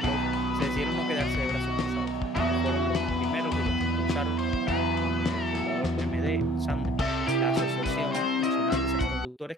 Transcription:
0.01 picked electric bass B1, clean electric guitar B2 D#3 F#3 B3, lead electric guitar B4, kick, ride
0.06 clean electric guitar D#4
0.33 ride
0.60 lead electric guitar B4, snare, ride
0.77 kick, snare
0.92 ride
1.19 picked electric bass B1, lead electric guitar F#4, ride
1.35 kick
1.49 picked electric bass B1, ride
1.78 snare, ride
2.07 ride
2.22 kick
2.35 picked electric bass E2, clean electric guitar E3 F#3 B3 E4, lead electric guitar F#4, kick, ride
2.66 ride
2.95 lead electric guitar B4, snare, ride
3.09 kick
3.23 ride
3.38 snare
3.51 picked electric bass E2, lead electric guitar B4, ride
3.66 kick
3.80 picked electric bass E2, ride
4.09 lead electric guitar B4, snare, ride
4.38 lead electric guitar C5, ride
4.53 kick
4.67 picked electric bass E2, clean electric guitar E3 F#3 B3 E4, lead electric guitar B4, kick, ride
4.97 ride
5.25 snare, ride
5.46 lead electric guitar A4
5.55 snare, ride
5.84 picked electric bass E2, snare
5.98 snare
6.12 picked electric bass E2
6.26 high tom
6.41 picked electric bass D#2, mid tom
6.70 picked electric bass B1, floor tom
6.85 floor tom
6.99 picked electric bass C2, clean electric guitar C3, lead electric guitar A4, kick, crash
7.27 picked electric bass C3, clean electric guitar E4, lead electric guitar G4, closed hi-hat
7.56 clean electric guitar G3, lead electric guitar A4, snare, closed hi-hat
7.84 clean electric guitar C3, lead electric guitar B4, kick, closed hi-hat
8.12 clean electric guitar C4, lead electric guitar C5, closed hi-hat
8.43 clean electric guitar E4, lead electric guitar D#5, closed hi-hat
8.70 picked electric bass C2, clean electric guitar C4, lead electric guitar E5, snare, closed hi-hat
8.99 picked electric bass B1, clean electric guitar B2, lead electric guitar F#5, kick, closed hi-hat

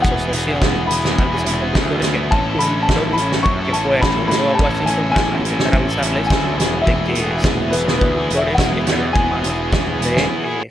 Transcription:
0.02 picked electric bass E1, distorted electric guitar B3 E4, upright piano F#5, kick
0.06 distorted electric guitar G#4
0.32 picked electric bass E1, distorted electric guitar B3 E4 G#4, closed hi-hat
0.47 distorted electric guitar E4 G#4
0.62 picked electric bass E1, distorted electric guitar B3 E4 G#4, kick, snare
0.87 picked electric bass E1, distorted electric guitar B3 E4, upright piano B5, closed hi-hat
0.92 distorted electric guitar G#4
1.04 distorted electric guitar E4 G#4, snare
1.19 picked electric bass E1, kick
1.32 distorted electric guitar E4 G#4
1.45 picked electric bass E1, distorted electric guitar B3 E4 G#4, closed hi-hat
1.60 distorted electric guitar E4 G#4
1.74 picked electric bass D2, distorted electric guitar B3 E4 G#4, kick, snare
1.88 distorted electric guitar E4 G#4
2.02 picked electric bass D2, distorted electric guitar B3 E4 G#4, snare, closed hi-hat
2.31 picked electric bass A1, analog synth pad A3 B3 C#4, distorted electric guitar C#4 E4 A4, upright piano A5, kick
2.59 picked electric bass A1, distorted electric guitar C#4 E4, upright piano B5, closed hi-hat
2.63 distorted electric guitar A4
2.76 distorted electric guitar E4 A4
2.83 upright piano A5
2.88 picked electric bass A1, distorted electric guitar C#4 E4 A4, kick, snare
3.13 picked electric bass A1, upright piano B5
3.18 distorted electric guitar C#4 E4 A4, closed hi-hat
3.32 distorted electric guitar E4 A4, snare
3.43 picked electric bass F#2, upright piano C#6, kick
3.61 distorted electric guitar E4 A4
3.73 picked electric bass A1, distorted electric guitar C#4 E4 A4, upright piano A5, closed hi-hat
3.88 distorted electric guitar E4 A4
4.01 picked electric bass A1, distorted electric guitar C#4 E4 A4, upright piano B5, kick, snare
4.17 distorted electric guitar E4 A4
4.28 picked electric bass A2, distorted electric guitar C#4, upright piano B5, snare, closed hi-hat
4.32 distorted electric guitar E4 A4
4.55 picked electric bass A1, upright piano A5
4.59 distorted electric guitar C#4 E4 A4, kick
4.85 picked electric bass A1, distorted electric guitar C#4, upright piano G#5, closed hi-hat
4.89 distorted electric guitar E4 A4
5.03 distorted electric guitar E4 A4
5.12 upright piano G#5
5.16 picked electric bass A1, distorted electric guitar C#4 E4 A4, kick, snare
5.42 picked electric bass A1, distorted electric guitar C#4, closed hi-hat
5.46 distorted electric guitar E4 A4
5.59 distorted electric guitar E4 A4, snare
5.73 picked electric bass A1, kick
5.87 distorted electric guitar E4 A4
6.00 picked electric bass A1, distorted electric guitar C#4 E4 A4, closed hi-hat
6.14 distorted electric guitar E4 A4
6.27 distorted electric guitar C#4, upright piano G#5, kick
6.31 picked electric bass D2, distorted electric guitar E4 A4, snare
6.44 distorted electric guitar E4 A4
6.56 picked electric bass E1, analog synth pad E3 F#4 G#4, distorted electric guitar B3 E4 G#4, closed hi-hat
6.60 snare
6.82 distorted electric guitar B3, upright piano E5
6.86 picked electric bass E1, distorted electric guitar E4 G#4, kick
7.15 picked electric bass E1, distorted electric guitar B3 E4 G#4, closed hi-hat
7.30 distorted electric guitar E4 G#4
7.44 picked electric bass E1, distorted electric guitar B3 E4 G#4, kick, snare
7.71 picked electric bass E1, distorted electric guitar B3 E4 G#4, upright piano B4, closed hi-hat
7.86 distorted electric guitar E4 G#4, snare
7.99 picked electric bass D2, upright piano B4, kick
8.15 distorted electric guitar E4 G#4
8.30 picked electric bass E1, distorted electric guitar B3 E4 G#4, closed hi-hat
8.38 upright piano E5
8.44 distorted electric guitar E4 G#4
8.55 picked electric bass E1, distorted electric guitar B3 E4, upright piano F#5, kick
8.59 distorted electric guitar G#4, snare
8.70 distorted electric guitar E4 G#4
8.85 picked electric bass E2, distorted electric guitar B3 E4 G#4, snare, closed hi-hat
9.13 picked electric bass E1, distorted electric guitar B3 E4 G#4, upright piano G#5, kick
9.42 picked electric bass E1, distorted electric guitar B3 E4 G#4, closed hi-hat
9.57 distorted electric guitar E4 G#4
9.71 picked electric bass E1, distorted electric guitar B3 E4 G#4, kick, snare
9.99 picked electric bass E1, distorted electric guitar B3 E4 G#4, closed hi-hat
10.15 distorted electric guitar E4 G#4, snare
10.43 distorted electric guitar E4 G#4
10.58 distorted electric guitar B3 E4 G#4

